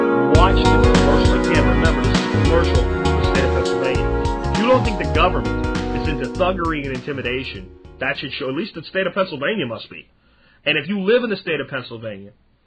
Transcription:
Already playing: analog synth pad G#3 A#3 C#4, tine electric piano C#4 F4 G#4 A#4
0.34 fm bass G#1, analog synth pad F#3 G#3 A#4 B4, tine electric piano B3 D#4 F#4 A#4, kick, closed hi-hat, tambourine
0.64 fm bass G#1, tine electric piano B3 D#4 F#4 A#4, closed hi-hat, tambourine
0.83 tine electric piano B3 D#4 F#4 C#5, kick, closed hi-hat
0.94 fm bass F#1, snare, clap, closed hi-hat, tambourine
1.25 kick, closed hi-hat, tambourine
1.44 closed hi-hat
1.55 fm bass G#1, closed hi-hat
1.85 kick, closed hi-hat, tambourine
2.04 fm bass G#1, closed hi-hat
2.15 snare, clap, closed hi-hat, tambourine
2.34 fm bass G#2
2.45 fm bass D#2, analog synth pad D#3 C#4 F5, tine electric piano C#4 F4 F#4 A4, kick, closed hi-hat, tambourine
2.52 tine electric piano A#4
2.64 closed hi-hat
2.75 kick, closed hi-hat, tambourine
3.05 fm bass D#2, tine electric piano C#4 F4 F#4 A#4, closed hi-hat, tambourine
3.23 tine electric piano C#4 F4 F#4 A#4, kick, closed hi-hat
3.35 fm bass D#2, snare, clap, closed hi-hat, tambourine
3.65 closed hi-hat, tambourine
3.84 closed hi-hat
3.95 fm bass A#1, analog synth pad G#3 A#3, tine electric piano C#4 F4 G#4 A#4, kick, closed hi-hat
4.25 tine electric piano A#5, kick, closed hi-hat, tambourine
4.44 fm bass C#2, tine electric piano G#5, closed hi-hat
4.55 tine electric piano G#5, snare, clap, closed hi-hat, tambourine
4.74 fm bass A#2, tine electric piano F#5
4.85 tine electric piano D#5, kick, closed hi-hat, tambourine
5.04 fm bass D#2, closed hi-hat
5.14 fm bass G#1, tine electric piano B3 D#4 F#4 A#4, kick, closed hi-hat
5.45 fm bass G#1, tine electric piano B3 D#4 F#4 A#4, closed hi-hat
5.63 tine electric piano B3 D#4 F#4 A#4, kick, closed hi-hat
5.75 fm bass F#1, snare, clap, closed hi-hat
6.05 kick, closed hi-hat
6.24 closed hi-hat
6.35 fm bass G#1, closed hi-hat
6.65 kick, closed hi-hat
6.84 fm bass G#1, closed hi-hat
6.95 snare, clap, closed hi-hat
7.14 fm bass G#2
7.25 fm bass D#2, tine electric piano C#4 F4 F#4 A#4, kick, closed hi-hat
7.44 closed hi-hat
7.55 kick, closed hi-hat
7.85 fm bass D#2, tine electric piano C#4 F4 F#4 A#4, kick, closed hi-hat
8.04 tine electric piano C#4 F4 F#4 G#4, kick, closed hi-hat
8.15 fm bass D#2, snare, clap, closed hi-hat
8.45 open hi-hat
8.64 closed hi-hat
8.75 fm bass A#1, tine electric piano C#4 F4 G#4 A#4, kick, closed hi-hat
8.94 kick
9.05 closed hi-hat
9.24 fm bass C#2, kick, closed hi-hat
9.35 kick, closed hi-hat
9.54 fm bass C#2
9.65 fm bass A#1, snare, open hi-hat
9.84 fm bass F1, snare, closed hi-hat

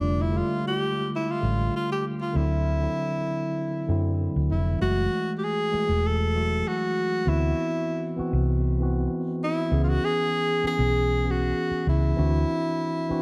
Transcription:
Already playing: fingered electric bass F1, tine electric piano D3 G3 A3 F4, tenor saxophone D4
0.21 tenor saxophone E4
0.32 tine electric piano D3 G3 G#3 F4
0.38 tine electric piano A3, tenor saxophone F4
0.67 tenor saxophone G4
1.15 tenor saxophone E4
1.31 tenor saxophone F4
1.41 fingered electric bass A1, tine electric piano D3 G3 A3 F4
1.76 tenor saxophone F4
1.92 tenor saxophone G4
2.21 tenor saxophone F4
2.33 fingered electric bass D2, tine electric piano D3 F#3 C4 E4, tenor saxophone E4
2.81 tine electric piano D3 F#3 C4 E4
3.88 fingered electric bass F#2, tine electric piano D3 F#3 C4 E4
4.36 fingered electric bass D2
4.51 fingered electric bass F1, tenor saxophone E4
4.80 fingered electric bass F#1, tine electric piano E3 G#3 A3 F#4, tenor saxophone F#4
5.38 tenor saxophone G4
5.44 tenor saxophone G#4
5.72 tine electric piano E3 G#3 A3 G#4, muted fingered electric bass stroke
5.89 fingered electric bass E1
6.06 tenor saxophone A4
6.34 tine electric piano E3 F#3 A3 F#4
6.68 tenor saxophone F#4
7.25 fingered electric bass D2, tine electric piano E3 B3 C4 F#4
7.29 tenor saxophone E4
8.17 tine electric piano E3 B3 C4 F#4, muted fingered electric bass stroke
8.33 fingered electric bass C2
8.80 tine electric piano E3 B3 C4 F#4
9.43 tenor saxophone E4
9.71 fingered electric bass C#2, tine electric piano E3 B3 C#4 G#4
9.83 tenor saxophone F4
9.89 tenor saxophone F#4
10.05 tenor saxophone G#4
10.62 tine electric piano E3 B3 C#4 G#4, muted fingered electric bass stroke
10.67 tenor saxophone G#4
10.79 fingered electric bass B1
11.23 tine electric piano E3 B3 C#4 G#4
11.31 tenor saxophone F#4
11.71 muted fingered electric bass stroke
11.87 fingered electric bass C#2, tenor saxophone E4
12.16 fingered electric bass D2, tine electric piano E3 C4 D4 F#4
13.09 tine electric piano E3 C4 D4 F#4, muted fingered electric bass stroke

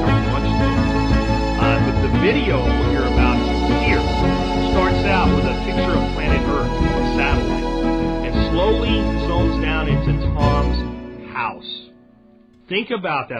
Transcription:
Already playing: trombone section E3, ambient pad E4 E5, grand piano F#5
0.06 double bass section A1, sub bass A1, trombone section A2, cello section A2, ambient pad A3 C#4, french horn section A3 C#4, synth pluck A3, viola section C#4, violin section A4 A5, taiko
0.24 cello section A2, viola section B3, synth pluck A4
0.41 double bass section A1, cello section A2, viola section C#4, synth pluck E4
0.58 cello section A2, synth pluck A3, viola section C#4, taiko
0.76 double bass section A1, cello section A2, viola section B3, synth pluck E4, taiko low
0.93 cello section A2, viola section C#4, synth pluck A4
1.10 double bass section A1, cello section A2, synth pluck A3, viola section C#4, taiko
1.27 cello section A2, viola section B3, synth pluck C#4
1.62 cello section A2, synth pluck A3, viola section C#4, taiko low-mid
1.79 double bass section A1, cello section A2, viola section B3, synth pluck C#4, taiko low-mid
1.96 taiko low
2.13 sub bass B1, double bass section B1, trombone section F#2 F#3, cello section B2, ambient pad B3 F#4 D5, synth pluck B3, viola section D4, french horn section D4, violin section A4 F#5, taiko
2.31 cello section B2, viola section C#4, synth pluck A4
2.48 double bass section B1, cello section B2, viola section D4, synth pluck F#4
2.65 cello section B2, synth pluck B3, viola section D4, taiko
2.83 double bass section B1, cello section B2, viola section C#4, synth pluck F#4, grand piano B4, taiko low
3.00 cello section B2, viola section D4, synth pluck A4
3.17 double bass section B1, cello section B2, synth pluck B3, viola section D4, taiko
3.34 cello section B2, viola section C#4, synth pluck D4
3.69 cello section B2, synth pluck B3, viola section D4
3.86 double bass section B1, cello section B2, viola section C#4, synth pluck D4, taiko low
4.04 taiko low
4.21 sub bass F#1, double bass section F#1, cello section F#2, synth pluck F#3, french horn section A3 C#4, viola section C#4, ambient pad C#4 C#5, taiko
4.38 cello section F#2, viola section B3, synth pluck F#4
4.55 double bass section F#1, cello section F#2, synth pluck C#4, viola section C#4
4.72 cello section F#2, synth pluck F#3, viola section C#4, taiko
4.90 double bass section F#1, cello section F#2, viola section B3, synth pluck C#4
5.07 cello section F#2, viola section C#4, synth pluck F#4
5.24 double bass section F#1, cello section F#2, synth pluck F#3, viola section C#4, taiko
5.42 cello section F#2, synth pluck A3, viola section B3
5.76 cello section F#2, synth pluck F#3, viola section C#4
5.93 double bass section F#1, cello section F#2, synth pluck A3, viola section B3
6.27 double bass section E1, sub bass E1, cello section E2, trombone section B2 E3, synth pluck E3, ambient pad G#3 B3 E4 E5, french horn section G#3 E4, viola section E4, violin section B4 G#5, taiko
6.45 cello section E2, viola section D4, synth pluck E4
6.62 double bass section E1, cello section E2, synth pluck B3, viola section E4
6.79 cello section E2, synth pluck E3, viola section E4, taiko
6.97 double bass section E1, cello section E2, synth pluck B3, viola section D4
7.14 cello section E2, viola section E4, synth pluck E4
7.31 double bass section E1, cello section E2, synth pluck E3, viola section E4, taiko
7.49 cello section E2, synth pluck G#3, viola section D4
7.66 grand piano C#4 C#5
7.83 cello section E2, synth pluck E3, viola section E4
8.00 double bass section E1, cello section E2, synth pluck G#3, viola section D4
8.35 sub bass A1, double bass section A1, cello section A2, trombone section A2, ambient pad A3 C#4, synth pluck A3, french horn section A3 C#4, viola section E4, violin section C#5 A5, taiko
8.52 cello section A2, viola section D4, synth pluck A4
8.69 double bass section A1, cello section A2, synth pluck E4, viola section E4
8.86 cello section A2, synth pluck A3, viola section E4, taiko
9.04 double bass section A1, cello section A2, viola section D4, synth pluck E4
9.21 cello section A2, viola section E4, synth pluck A4
9.38 double bass section A1, cello section A2, synth pluck A3, viola section E4, taiko
9.56 cello section A2, synth pluck C#4, viola section D4
9.89 cello section A2, synth pluck A3, viola section E4, taiko mid
10.07 double bass section A1, cello section A2, synth pluck C#4, viola section D4, taiko mid
10.24 taiko low
10.41 sub bass B1, double bass section B1, trombone section F#2 F#3, cello section B2, ambient pad A3 B3 F#4 D5, french horn section A3 D4, viola section D4, violin section B4 A5, taiko low

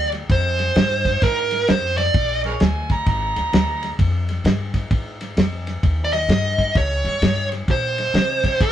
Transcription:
Already playing: upright bass D2
0.12 snare, ride
0.30 upright bass F2, lead electric guitar C5, kick, ride
0.59 snare, ride
0.76 upright bass G2, snare, ride
1.05 kick, snare, ride
1.22 upright bass G#2, lead electric guitar A#4, kick, snare, ride
1.51 snare, ride
1.68 upright bass F2, lead electric guitar C5, snare, ride
1.98 lead electric guitar D5, snare, ride
2.14 upright bass A#1, kick, ride
2.44 harmonica G#4 A#4 C#5, snare, ride
2.60 upright bass D2, harmonica G#5, snare, ride
2.90 harmonica A#5, kick, snare, ride
3.06 upright bass G#1, harmonica A#5, kick, snare, ride
3.36 upright bass D2, snare, ride
3.53 upright bass D2, snare, ride
3.83 snare, ride
3.99 upright bass F2, kick, ride
4.29 snare, ride
4.44 upright bass G2, snare, ride
4.74 kick, snare, ride
4.91 upright bass G#2, kick, ride
5.21 snare, ride
5.37 upright bass F2, snare, ride
5.67 snare, ride
5.83 upright bass D#2, kick, ride
6.04 lead electric guitar D5
6.13 lead electric guitar D#5, snare, ride
6.29 upright bass G2, snare, ride
6.58 kick, snare, ride
6.75 upright bass C#2, lead electric guitar C#5, kick, snare, ride
7.04 upright bass G2, snare, ride
7.22 upright bass G2, snare, ride
7.52 snare, ride
7.68 upright bass A#2, lead electric guitar C5, kick, ride
7.98 snare, ride
8.14 upright bass C3, snare, ride
8.44 kick, snare, ride
8.61 upright bass C#3, lead electric guitar A#4, kick, ride

